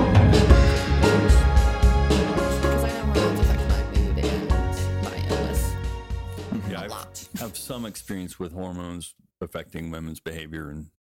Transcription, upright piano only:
Already playing: G#3 C4 D#4 G#4 C5
0.49 C#4 F4 G#4 C#5
1.01 C#4 F4 G#4 A#4
2.36 C#4 F4 G#4 C#5
2.62 C#4 F4 G#4 C#5
3.15 C#4 F4 G#4 C5
3.24 C#5
4.49 C#4 F#4 A#4 C#5
5.30 C#4 F#4 A#4 C#5
6.62 C#4 F#4 A#4 C#5
6.89 C#4 F#4 A#4 C#5
7.43 C#4 F#4 A#4 C#5
8.76 C#4 F#4 A#4 D#5

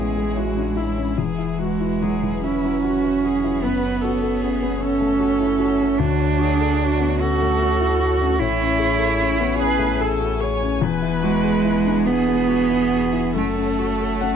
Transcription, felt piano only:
Already playing: A2 B3 C#4 E4 G#4
0.17 G#3
0.37 E4
0.57 D4
0.77 E4
0.98 C#4
1.18 E2
1.38 E4
1.59 F#4
1.80 E4
2.02 F#3
2.23 E3
2.44 E4
2.64 F#3
2.84 F#4
3.04 E4
3.24 F#4
3.44 E4
3.63 F#2
3.83 C#4
4.04 F#4
4.22 A4
4.41 C#4
4.62 B3
4.80 C#4
5.01 A3
5.20 F#4
5.40 E4
5.59 F#4
5.81 C#4
5.99 D2
6.20 C#5
6.39 F#4
6.60 A4
6.82 C#5
7.01 B3
7.21 C#4
7.42 A3
7.62 F#4
7.81 E4
8.00 F#4
8.21 C#4
8.40 A2
8.61 C#4
8.79 G#4
8.99 A4
9.19 C#4
9.40 B3
9.58 C#4
9.79 A3
10.01 G#4
10.20 F#4
10.40 G#4
10.62 C#4
10.82 E2
11.02 E4
11.23 F#4
11.44 G#4
11.65 E4
11.85 D4
12.06 E4
12.28 G#3
12.48 F#4
12.70 E4
12.91 F#4
13.13 E4
13.35 F#2
13.57 C#4
13.79 F#4
14.00 A4
14.21 C#4 F#5

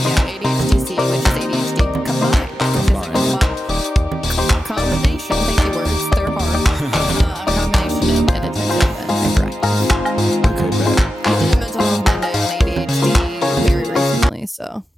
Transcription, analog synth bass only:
Already playing: C3
0.18 C2
0.45 C3
0.72 C2
0.99 C3
1.26 C2
1.53 C3
1.79 C2
2.07 C3
2.34 C2
2.61 C3
2.88 C2
3.15 C3
3.42 C2
3.69 D#1
3.96 D#2
4.23 D#1
4.51 D#2
4.77 D#1
5.05 D#2
5.31 D#1
5.58 D#2
5.86 D#1
6.13 D#2
6.39 D#1
6.66 D#2
6.94 D#1
7.20 D#2
7.48 D#1
7.74 D#2
8.02 D#1
8.29 G#1
8.56 G#2
8.83 G#1
9.10 G#2
9.37 G#1
9.63 G#2
9.91 G#1
10.18 G#2
10.44 G#1
10.72 G#2
10.99 G#1
11.26 G#2
11.53 G#1
11.80 G#2
12.07 G#1
12.34 G#2
12.61 C#2
12.89 C#3
13.15 C#2
13.43 C#3
13.68 C#2
13.96 C#3
14.23 C#2

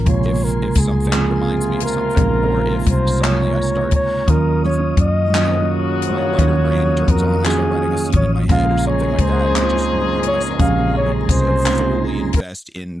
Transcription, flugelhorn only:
Already playing: A#4
0.09 C#5
0.44 A#4
0.79 G#4
1.85 A#4
2.90 C5
3.25 C#5
3.95 C#5
4.30 A#4
4.65 C#5
5.01 D#5
6.06 C#5
7.10 A#4
7.45 G#4
8.16 C#5
8.52 F5
8.87 C#5
9.21 C5
10.27 C#5
10.61 F5
10.97 C#5
11.32 C5
12.37 A#4

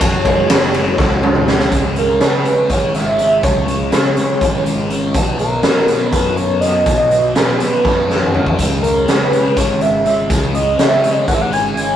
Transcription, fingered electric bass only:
0.01 F#1
0.50 F#1
0.98 C#2
1.72 C#2
2.21 C#3
2.70 G#1
3.44 C#2
3.92 C#3
4.41 G#1
5.15 B1
5.64 B2
6.13 F#2
6.86 B1
7.37 B2
7.85 F#2
8.59 C#2
9.08 C#3
9.57 G#1
10.30 C#2
10.79 C#3
11.28 G#1

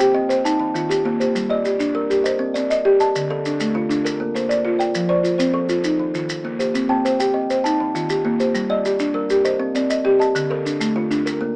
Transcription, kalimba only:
0.00 G5
0.14 C4 D#5
0.45 A5
0.60 D#3
0.75 F4
1.05 A#3
1.21 G4
1.50 G3 D5
1.95 G3 A#4
2.24 D#5
2.39 C4
2.54 D5
2.85 G4
3.00 D#5
3.30 D3 A4
3.60 A4
3.75 D3 F4
4.05 A#4
4.20 A#3
4.35 C5
4.65 F4
4.79 D5
5.09 F3 C5
5.38 C5
5.54 F3 A4
6.00 D#3
6.15 F4
6.45 A#3
6.59 G4
6.89 C4 G5
7.20 G5
7.34 C4 D#5
7.64 A5
7.80 D#3
7.95 F4
8.25 A#3
8.40 G4
8.70 G3 D5
9.14 G3 A#4
9.45 D#5
9.60 C4
9.76 D5
10.05 G4
10.19 D#5
10.51 D3 A4
10.96 D3 F4
11.26 A#4
11.41 A#3

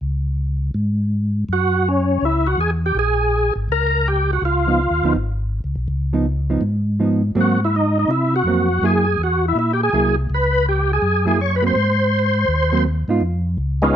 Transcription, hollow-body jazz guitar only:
4.67 F3 B3 D#4
5.04 F3 B3 D#4
6.13 F3 B3 D#4
6.50 F3 B3 D#4
7.00 F3 B3 D#4
7.35 F#3 A#3 C4
8.47 F#3 A#3 C4
8.83 F#3 A#3 E4 G#4
9.93 F#3 A#3 E4 G#4
11.26 F#3 A#3 E4 G#4
11.62 F#3 A#3 C4
12.72 F#3 A#3 C4
13.09 B3 D#4 F4

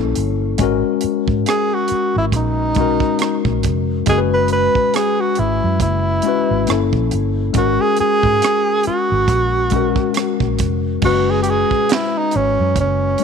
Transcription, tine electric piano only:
Already playing: A#3 C#4 E4 A4
0.58 G#3 C#4 F#4
0.63 A#4
2.76 G#3 C#4 F#4
2.81 A#4
4.06 G#3 C#4 F#4
4.12 A#4
4.18 B4
6.23 G#3 C#4 F#4
6.28 B4
6.67 A#3 C#4 E4
6.72 A4
7.53 G#3 C#4 F#4
7.58 A#4
9.71 G#3 C#4 F#4
9.76 A#4
11.02 G#3 C#4 F#4
11.06 B4
13.19 G#3

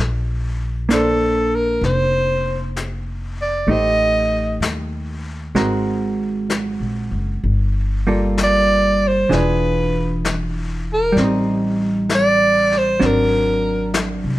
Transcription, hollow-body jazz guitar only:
0.89 A#3 D4
0.94 C5
3.68 A3 D#4 G4
3.72 C5
5.55 G#3 C4 F#4 A#4
8.07 G3 A#3 F4 A4
9.29 E3 D4 F4 G#4
11.12 G3
11.18 C4
11.23 D#4
13.00 F#3 C4 D4

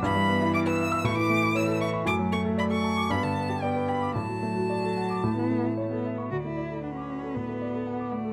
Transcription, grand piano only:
0.02 G2
0.15 G3
0.29 B3
0.41 E4
0.54 E5
0.66 B4
0.79 E5
0.92 E6
1.04 A2
1.17 E3
1.30 A3
1.43 E4
1.55 C#5
1.68 A4
1.81 E5
1.94 C#6
2.06 F#2
2.19 F#3
2.32 A3
2.45 A4
2.58 D5
2.71 A4
2.83 A5
2.97 D6
3.10 G2
3.23 D3
3.36 B3
3.49 G4
3.62 D5
3.76 B4
3.88 G5
4.02 D6
4.15 A2
4.29 F#3
4.42 A3
4.56 F#4
4.70 D5
4.83 A4
4.97 F#5
5.10 D6
5.24 A2
5.38 E3
5.51 A3
5.64 E4
5.77 C#5
5.91 A4
6.05 E5
6.18 C#6
6.31 D2
6.44 A3
6.57 D5
6.70 A4
6.83 F#5
6.97 D6
7.10 F#5
7.23 A4
7.36 A2
7.49 A3
7.62 D5
7.74 A4
7.87 F#5
8.00 D6
8.12 F#5
8.25 A4

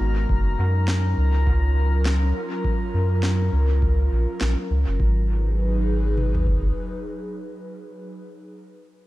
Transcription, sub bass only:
0.00 G#1
0.29 F#1
0.59 F#2
1.18 C#2
2.94 F#2
3.53 C#2
4.12 A#1
4.41 A#1
4.70 C#2
4.88 F#1
5.00 G#1

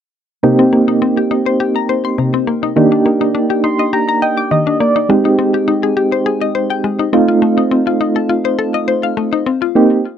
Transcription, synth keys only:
0.43 A#3 C4 D#4 G4
2.76 A#3 D4 D#4 G4
3.64 C6
3.93 A#5
4.22 G5
4.51 D#5
4.80 D5
5.09 G#3 C4 D#4 G4
7.13 A3 C4 D#4 F4
9.75 A#3 C4 D#4 G4

